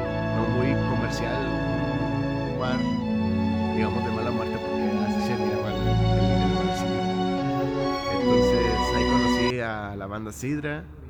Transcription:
0.00 3.09 A2 soft
0.00 2.69 E3 soft
0.00 1.11 D4 soft
0.00 0.82 E4 soft
0.00 2.81 E4 soft
0.04 2.82 A1 soft
0.04 0.98 A2 soft
0.04 2.81 E3 soft
0.04 2.60 C#5 soft
0.04 2.83 C#5 soft
0.04 2.56 A5 medium
0.31 2.35 E3 soft
0.57 2.58 C#4 soft
0.84 2.10 E4 soft
1.09 1.57 C#3 soft
1.09 2.73 C#4 soft
1.09 1.60 A4 soft
1.35 1.85 C#5 soft
1.61 2.10 D3 medium
1.86 3.01 C#5 soft
2.10 2.60 C#3 soft
2.10 3.10 E4 soft
2.36 2.82 E3 soft
2.59 3.06 A2 soft
2.59 3.03 B3 medium
2.59 2.92 C#4 soft
2.59 3.03 B5 medium
2.83 3.09 E3 soft
2.88 5.63 F#2 soft
2.93 5.54 C#4 soft
2.93 5.59 F#4 soft
3.02 5.63 C#5 soft
3.06 3.80 F#2 medium
3.06 4.82 A3 medium
3.06 5.66 A3 soft
3.06 3.28 A3 soft
3.06 8.21 F#4 soft
3.06 8.22 C#5 soft
3.06 4.82 A5 medium
3.30 3.51 C#4 soft
3.52 3.73 F#4 soft
3.74 3.95 A4 soft
3.95 4.16 F#4 soft
4.17 4.39 C#4 soft
4.39 4.60 A3 soft
4.62 4.83 C#4 soft
4.81 5.69 G#3 medium
4.81 5.04 F#4 medium
4.81 5.69 G#5 medium
5.04 5.26 A4 soft
5.25 5.47 F#4 soft
5.47 5.69 C#4 soft
5.51 8.18 A2 soft
5.55 8.21 C#4 soft
5.60 8.14 F#4 soft
5.64 5.88 A3 soft
5.64 8.25 C#5 soft
5.64 7.37 F#5 medium
5.69 6.42 A1 medium
5.69 7.41 F#3 medium
5.69 8.20 C#4 medium
5.90 6.12 C#4 soft
6.10 6.33 F#4 soft
6.32 6.55 A4 soft
6.55 6.77 F#4 soft
6.78 6.99 C#4 soft
6.98 7.19 A3 soft
7.20 7.41 C#4 medium
7.39 7.82 C#3 medium
7.39 7.61 F#4 medium
7.39 7.83 C#5 medium
7.62 7.83 A4 medium
7.82 8.24 C#4 medium
7.82 8.03 F#4 medium
7.82 8.24 C#6 medium
8.02 8.23 C#4 soft
8.06 9.50 B2 medium
8.10 9.50 D4 soft
8.15 9.50 F#4 soft
8.19 8.42 B3 medium
8.19 9.50 B3 medium
8.19 9.50 F#4 medium
8.19 9.50 B4 soft
8.19 9.50 D5 medium
8.24 8.93 B1 medium
8.24 9.50 B5 loud
8.43 8.64 D4 medium
8.64 8.85 F#4 medium
8.85 9.06 D4 medium
9.07 9.28 B3 medium
9.27 9.48 D4 medium

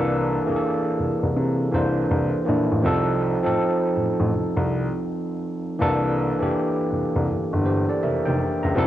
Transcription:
0.00 0.37 C2 loud
0.00 0.36 E3 loud
0.00 0.37 A#3 loud
0.00 0.37 D4 loud
0.00 0.38 A4 loud
0.46 0.54 C2 soft
0.46 1.58 E3 medium
0.46 1.58 A#3 medium
0.46 1.59 D4 medium
0.46 0.53 G#4 medium
0.56 1.63 A4 medium
0.99 1.08 C2 soft
1.23 1.35 C2 medium
1.36 1.66 C3 medium
1.71 2.03 C2 medium
1.71 2.38 E3 medium
1.71 2.38 A#3 medium
1.71 2.39 D4 medium
1.71 2.39 C5 medium
2.11 2.29 C2 medium
2.45 2.66 A#1 medium
2.45 2.78 E3 medium
2.45 2.79 A#3 medium
2.45 2.79 D4 medium
2.45 2.80 E4 medium
2.72 2.81 A1 medium
2.82 3.34 C2 medium
2.82 3.33 F3 loud
2.82 3.33 C4 medium
2.82 3.34 D#4 medium
2.82 3.35 A4 loud
3.43 3.50 A1 soft
3.43 4.66 F3 medium
3.43 4.66 C4 medium
3.43 4.67 D#4 medium
3.43 4.67 A4 medium
3.96 4.05 A1 soft
4.20 4.30 A1 medium
4.33 4.42 C2 soft
4.57 4.86 C2 loud
5.79 6.30 C2 loud
5.79 6.29 E3 loud
5.79 6.30 A#3 loud
5.79 6.30 D4 medium
5.79 6.31 A4 loud
6.39 6.46 C2 soft
6.39 7.51 E3 medium
6.39 7.51 A#3 medium
6.39 7.52 D4 medium
6.39 7.52 G4 medium
6.92 7.01 C2 soft
7.16 7.26 C2 medium
7.29 7.38 G1 soft
7.53 7.82 G1 medium
7.65 7.87 G4 medium
7.65 7.87 C5 medium
7.89 8.01 A4 medium
7.89 8.01 D5 medium
8.03 8.12 F1 soft
8.03 8.24 A#4 medium
8.03 8.24 E5 medium
8.25 8.37 F1 medium
8.25 8.60 D5 medium
8.25 8.60 G5 medium
8.63 8.74 C#2 medium
8.63 8.87 E5 soft
8.63 8.87 A#5 medium
8.75 8.87 C2 loud
8.75 8.87 F3 loud
8.75 8.87 C4 loud
8.75 8.87 D#4 loud
8.75 8.87 A4 loud

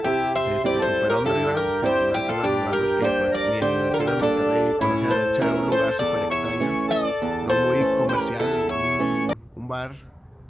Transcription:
0.04 0.62 C3 medium
0.04 0.32 E4 medium
0.04 0.32 G4 medium
0.35 0.62 C5 medium
0.35 0.63 E5 loud
0.64 1.12 G3 soft
0.64 1.12 C4 soft
0.64 1.12 E4 soft
0.64 0.78 G4 medium
0.64 0.79 D5 medium
0.79 1.06 A4 medium
0.79 1.08 C5 medium
1.09 1.23 G4 medium
1.09 1.24 A#4 medium
1.24 1.82 G2 medium
1.24 1.52 E4 medium
1.24 1.55 A4 medium
1.53 1.81 G4 medium
1.53 1.85 A#4 medium
1.82 2.30 G3 soft
1.82 2.31 C4 soft
1.82 2.31 E4 medium
1.82 2.11 G4 medium
1.82 2.12 C5 medium
2.13 2.27 E4 medium
2.13 2.28 G4 loud
2.28 2.42 F4 medium
2.28 2.44 A4 medium
2.42 3.01 G2 medium
2.42 2.70 D4 medium
2.42 2.71 G4 medium
2.71 2.99 G4 medium
2.71 3.03 A#4 medium
3.01 3.49 G3 soft
3.01 3.50 A#3 soft
3.01 3.50 D4 medium
3.01 3.30 G4 medium
3.01 3.31 C5 medium
3.32 3.60 A#4 medium
3.32 3.61 D5 medium
3.61 4.20 D3 medium
3.61 3.89 G4 medium
3.61 3.93 C5 medium
3.90 3.97 G4 medium
3.90 4.00 A#4 medium
3.98 4.05 F4 medium
3.98 4.06 A4 medium
4.05 4.20 G4 medium
4.05 4.22 A#4 medium
4.19 4.69 G3 medium
4.19 4.69 A#3 soft
4.19 4.76 D4 medium
4.19 4.70 D4 medium
4.19 4.78 A4 medium
4.80 5.39 A2 medium
4.80 5.08 C#4 medium
4.80 5.12 E4 medium
5.09 5.38 A4 medium
5.09 5.39 C5 medium
5.40 5.88 E3 soft
5.40 5.88 A3 soft
5.40 5.89 C#4 medium
5.40 5.68 E4 medium
5.40 5.71 A#4 medium
5.69 5.97 A4 medium
5.69 5.99 C5 medium
5.99 6.59 E2 medium
5.99 6.28 A4 medium
5.99 6.28 D5 medium
6.30 6.86 C#5 medium
6.30 6.90 E5 medium
6.60 7.08 E3 medium
6.60 7.08 A3 soft
6.60 7.08 C#4 medium
6.88 7.45 A4 medium
6.88 7.49 D5 loud
7.22 7.79 E2 medium
7.49 8.05 A4 medium
7.49 8.05 C5 medium
7.80 8.28 E3 soft
7.80 8.28 A3 soft
7.80 8.28 C#4 medium
8.09 8.37 G4 medium
8.09 8.37 A#4 medium
8.39 8.98 E2 medium
8.39 8.67 E4 medium
8.39 8.67 A4 medium
8.69 9.25 C#5 medium
8.69 9.25 E5 medium
8.99 9.33 E3 soft
8.99 9.33 A3 soft
8.99 9.33 C#4 medium
9.29 9.33 D5 medium

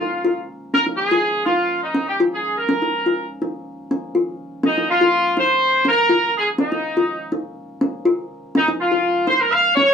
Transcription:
0.00 0.44 F4 medium
0.25 0.33 F4 medium
0.74 0.82 C#4 medium
0.74 0.85 A#4 loud
0.86 0.94 D#4 medium
0.97 1.43 G#4 loud
1.11 1.19 F4 medium
1.45 1.54 D#4 medium
1.45 1.81 F4 medium
1.83 2.06 D#4 medium
1.95 2.03 C#4 medium
2.09 2.20 G4 medium
2.20 2.28 F4 medium
2.34 2.56 G#4 medium
2.58 3.27 A#4 medium
2.69 2.77 C#4 medium
2.82 2.90 D#4 medium
3.06 3.14 F4 medium
3.42 3.50 D#4 medium
3.91 3.99 C#4 medium
4.15 4.23 F4 medium
4.63 4.71 C#4 medium
4.63 4.88 D#4 medium
4.78 4.86 D#4 medium
4.90 5.35 F4 loud
5.01 5.09 F4 medium
5.37 5.45 D#4 medium
5.37 5.87 C5 loud
5.85 5.93 C#4 medium
5.85 6.33 A#4 loud
6.09 6.17 F4 medium
6.38 6.48 G#4 medium
6.58 6.66 C#4 medium
6.58 7.29 D#4 medium
6.72 6.80 D#4 medium
6.97 7.05 F4 medium
7.32 7.40 D#4 medium
7.81 7.89 C#4 medium
8.05 8.13 F4 medium
8.55 8.63 C#4 medium
8.55 8.67 D#4 medium
8.68 8.76 D#4 medium
8.80 9.25 F4 medium
8.92 9.00 F4 medium
9.27 9.35 D#4 medium
9.27 9.40 C5 loud
9.41 9.52 A#4 loud
9.52 9.76 F5 loud
9.75 9.85 C#4 medium
9.75 9.93 C#5 loud

